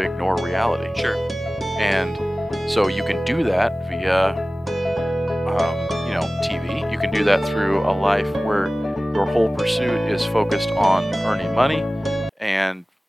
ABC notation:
X:1
M:4/4
L:1/16
Q:"Swing 16ths" 1/4=98
K:Emix
V:1 name="Steel-string acoustic guitar"
z2 c4 B2 c2 A2 G4 | G2 B4 z8 B2- | B4 c2 d2 e6 A2- | A6 z8 B2- |
B4 c2 d2 e6 c2 |]
V:2 name="Clean electric guitar"
z16 | z16 | G2 B2 z2 c'2 B z2 c z4 | A2 B2 z2 c2 B z2 A2 z3 |
A2 B2 z2 c'2 B z2 c z4 |]
V:3 name="Ukulele"
[EGBe]2 [EGBe] [EGe] [EGBe]2 [EGBe] [EGe]2 [EGe]2 [EGe] [EGBe]2 [EGBe] [EGe] | [EGBe]2 [EGBe] [EGe] [EGBe]2 [EGBe] [EGe]2 [EGe]2 [EGe] [EGBe]2 [EGBe] [EGe] | [EGBe]2 [EGBe]2 [EGBe]2 [EGBe]3 [EGe] [EGBe]2 [EGBe] [EGe] [DFAd] [DFd] | [DFAd]2 [DFAd]2 [DFAd]2 [DFAd]3 [DFd] [DFAd]2 [DFAd] [DFd] [CEAc] [CEc] |
[CEAc]2 [CEAc]2 [CEAc]2 [EA]3 [CEc] [CEAc]2 [CEAc]2 [CEAc] [CEc] |]
V:4 name="Fingered electric bass" clef=bass
E,,,6 E,,,4 E,,,4 F,,,2 | E,,,6 E,,,4 E,,,4 F,,,2 | E,,,6 E,,,4 E,,,4 D,,2- | D,,6 D,,4 D,,4 A,,,2- |
A,,,6 A,,,4 A,,,4 G,,,2 |]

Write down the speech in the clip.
ignore reality. Sure. And so you can do that via, um, you know, TV. You can do that through a life where your whole pursuit is focused on earning money and